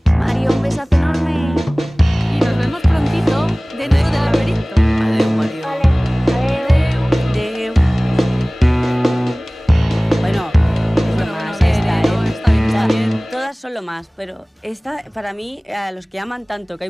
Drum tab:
CC |------------------|x-----------------|------------------|------------------|
RD |------------------|--x-x-x-x-x-x-x-x-|x-x-x-x-x-x-x-x-x-|x-x-x-x-x-x-x-x-x-|
HH |x-x-x-x-x-x-------|------------------|------------------|------------------|
SD |--o-o-o-o-o---o-o-|----o-----o-o-----|--o-o-------o-o---|----o-------o-----|
T1 |------------o-----|------------------|------------------|------------------|
T2 |---------------o--|------------------|------------------|------------------|
BD |o-------o---------|o-------o---------|o-------o---------|o-------o---------|

CC |------------------|x-----------------|------------------|
RD |x-x-x-x-x-x-x-x-x-|--x-x-x-x-x-x-x-x-|x-x-x-x-x-x-x-x-x-|
HH |------------------|------------------|------------------|
SD |----o---o-o-o-o---|--o-o-o-----o-----|----o-o-o-o-o-----|
T1 |------------------|------------------|------------------|
T2 |------------------|------------------|------------------|
BD |o-------o---------|o-------o---------|o-------o---------|